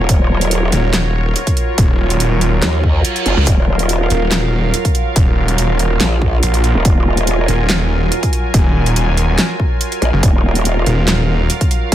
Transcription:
Already playing: F#3 F4 A#4 C#5
0.09 D#1, kick, closed hi-hat
0.41 closed hi-hat
0.51 closed hi-hat
0.72 D#1, closed hi-hat
0.93 snare, clap, closed hi-hat
1.36 closed hi-hat
1.47 kick, closed hi-hat
1.57 closed hi-hat
1.78 D#1, kick, closed hi-hat
2.10 closed hi-hat
2.20 D#1, closed hi-hat
2.41 closed hi-hat
2.62 D#2, snare, clap, closed hi-hat, reverse cymbal
2.84 kick
3.05 closed hi-hat
3.16 closed hi-hat
3.26 F#1, closed hi-hat
3.37 C#2
3.47 D#1 F5, kick, closed hi-hat
3.79 closed hi-hat
3.89 closed hi-hat
4.10 D#1, closed hi-hat
4.31 snare, clap, closed hi-hat
4.74 closed hi-hat
4.85 kick, closed hi-hat
4.95 closed hi-hat
5.16 D#1, kick, closed hi-hat
5.48 closed hi-hat
5.58 D#1, closed hi-hat
5.79 closed hi-hat
6.00 A#1, snare, clap, closed hi-hat
6.22 kick
6.43 A#1, closed hi-hat
6.54 closed hi-hat
6.64 closed hi-hat
6.75 D#1
6.85 D#1 G#5, kick, closed hi-hat
7.17 closed hi-hat
7.27 closed hi-hat
7.48 D#1, closed hi-hat
7.69 snare, clap, closed hi-hat
8.12 closed hi-hat
8.23 kick, closed hi-hat
8.33 closed hi-hat
8.54 D#1, kick, closed hi-hat
8.86 closed hi-hat
8.96 D#1, closed hi-hat
9.17 closed hi-hat
9.38 snare, clap, closed hi-hat
9.60 kick
9.81 closed hi-hat
9.92 closed hi-hat
10.02 A#1, closed hi-hat
10.13 F#1
10.23 D#1 F5, kick, closed hi-hat
10.55 closed hi-hat
10.65 closed hi-hat
10.86 D#1, closed hi-hat
11.08 snare, clap, closed hi-hat
11.50 closed hi-hat
11.61 kick, closed hi-hat
11.71 closed hi-hat

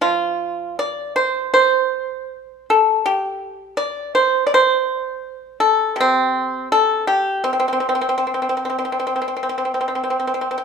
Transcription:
0.01 F3 F4
0.79 D5
1.16 C5
1.54 C5
2.70 A4
3.06 G4
3.77 D5
4.15 C5
4.47 D5
4.54 C5
5.60 A4
5.96 C3
6.00 C4
6.72 A4
7.07 G4
7.44 C4
7.53 C4
7.60 C4
7.68 C4
7.73 C4
7.80 C4
7.89 C4
7.95 C4
8.01 C4
8.09 C4
8.18 C4
8.27 C4
8.34 C4
8.42 C4
8.49 C4
8.57 C4
8.65 C4
8.70 C4
8.79 C4
8.85 C4
8.92 C4
8.99 C4
9.07 C4
9.16 C4
9.22 C4
9.28 C4
9.37 C4
9.43 C4
9.49 C4
9.58 C4
9.65 C4
9.74 C4
9.81 C4
9.88 C4
9.95 C4
10.04 C4
10.10 C4
10.20 C4
10.27 C4
10.34 C4
10.41 C4
10.51 C4
10.58 C4

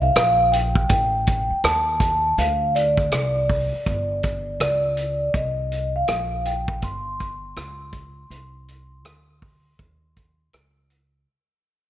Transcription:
Already playing: C2
0.02 F5
0.16 A#1, cross-stick, closed hi-hat
0.52 G5, closed hi-hat
0.75 kick
0.89 A1 G5, kick, closed hi-hat
1.27 kick, closed hi-hat
1.50 muted upright bass stroke
1.64 D#2 A5, cross-stick, closed hi-hat
2.00 kick, closed hi-hat
2.38 D2 F5, closed hi-hat
2.75 D5, closed hi-hat
2.98 kick, cross-stick
3.12 C2, cross-stick, closed hi-hat
3.50 kick, open hi-hat
3.72 muted upright bass stroke
3.86 G1, kick, closed hi-hat
4.23 kick, closed hi-hat
4.60 C#2 D5, cross-stick, closed hi-hat
4.97 closed hi-hat
5.34 C2 D#5, kick, closed hi-hat
5.72 closed hi-hat
5.96 F5
6.08 A#1, cross-stick, closed hi-hat
6.45 G5, closed hi-hat
6.68 kick
6.82 G1 C6, kick, closed hi-hat
7.20 kick, closed hi-hat
7.56 C#2, cross-stick, closed hi-hat
7.93 kick, closed hi-hat
8.30 C2, closed hi-hat
8.68 closed hi-hat
9.05 D2, cross-stick, closed hi-hat
9.42 kick, open hi-hat
9.79 D#2, kick, closed hi-hat
10.16 kick, closed hi-hat
10.53 C#2, cross-stick, closed hi-hat
10.90 closed hi-hat

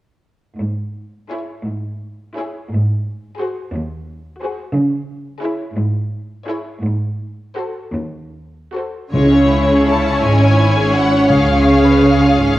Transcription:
0.59 G#2
1.31 E4 G#4 C#5
1.67 G#2
2.37 E4 G#4 C#5
2.71 G#2
3.40 F#4 G#4 C5
3.75 D#2
4.42 F#4 G#4 C5
4.76 C#3
5.42 E4 G#4 C#5
5.76 G#2
6.48 E4 G#4 C#5
6.82 G#2
7.57 F#4 A4 C5
7.94 D#2
8.76 F#4 A4 C5
9.13 C#2 C#3 G#3 C#4 E4 C#5
9.32 C#4
9.49 E4
9.67 G#4
9.85 E4 A5
10.03 C#4
10.21 G#1 G#2 G#3 G#5
10.43 C#4
10.59 E4
10.77 G#4
10.94 E4 F#5
11.12 C#4
11.28 C#2 C#3 C#4 G#4 F5
11.48 F4
11.68 G#4
11.86 B4
12.03 G#4
12.22 F4
12.37 G#1 G#2 C#4

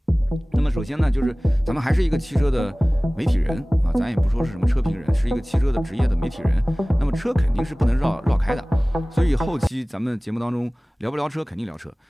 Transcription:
0.08 E3, kick, tambourine
0.20 snare
0.31 E3, tambourine
0.43 closed hi-hat
0.54 B3, kick, snare, tambourine
0.77 E3, tambourine
0.88 snare
0.99 E3, kick, open hi-hat
1.11 closed hi-hat
1.22 B3, tambourine
1.45 E3, kick, snare, tambourine
1.67 E3, tambourine
1.90 B3, kick, tambourine
2.13 E3, tambourine
2.35 E3, kick, snare, tambourine
2.47 closed hi-hat
2.58 B3, tambourine
2.70 snare
2.80 E3, kick, snare, tambourine
2.92 snare, tambourine
3.04 E3, tambourine
3.15 snare
3.26 B3, kick, snare, tambourine
3.49 E3, tambourine
3.71 E3, kick, tambourine
3.83 snare
3.94 B3, tambourine
4.06 closed hi-hat
4.17 E3, kick, snare, tambourine
4.40 E3, tambourine
4.52 snare
4.63 B3, kick, open hi-hat
4.75 closed hi-hat
4.85 E3, tambourine
5.08 E3, kick, snare, tambourine
5.31 B3, tambourine
5.54 E3, kick, tambourine
5.77 E3, tambourine
5.99 B3, kick, snare, tambourine
6.11 closed hi-hat
6.22 E3, tambourine
6.34 snare
6.45 E3, kick, tambourine
6.67 E3, tambourine
6.79 G3, snare
6.90 E3, kick, snare, tambourine
7.13 E3, tambourine
7.36 E3, kick, tambourine
7.47 snare
7.58 E3, open hi-hat, tambourine
7.70 closed hi-hat
7.80 B3, kick, snare, tambourine
8.04 E3, open hi-hat, tambourine
8.15 snare
8.26 E3, kick, open hi-hat
8.37 closed hi-hat
8.49 B3, open hi-hat, tambourine
8.72 E3, kick, snare, tambourine
8.95 E3, open hi-hat, tambourine
9.17 B3, kick, tambourine
9.40 E3, open hi-hat, tambourine
9.62 E3, kick, snare, tambourine

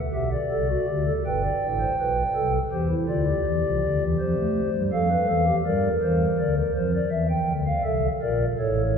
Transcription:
0.13 B1 B2 G4 E5
0.32 D5
0.51 C2 C3 A4
0.69 F#4
0.87 D2 D3 G4
1.07 A4
1.26 G1 G2 B4 G5
1.44 D5
1.62 A1 A2
1.80 C5
2.00 B1 B2 B4
2.35 C2 C3 A4
2.71 E2 E3 G4 C5
2.90 E4
3.08 D2 D3 F4 D5
3.28 G4
3.46 E2 E3
3.64 C2 C3
3.83 D2 D3
4.01 E2 E3
4.19 F2 F3 C5
4.38 A3
4.74 G2 G3
4.93 F2 F3 A4 F5
5.10 B4
5.29 E2 E3 A4
5.47 G4
5.66 G2 G3 A#4 D5
6.02 E2 E3 C5
6.38 D2 D3 D5
6.58 A#4
6.76 F2 F3 C5
6.94 D5
7.11 E2 E3 E5
7.30 G5
7.48 D2 D3
7.67 F5
7.84 C2 C3 A4 E5
8.22 A#1 A#2 A#4 D5
8.58 A1 A2 A4 C#5

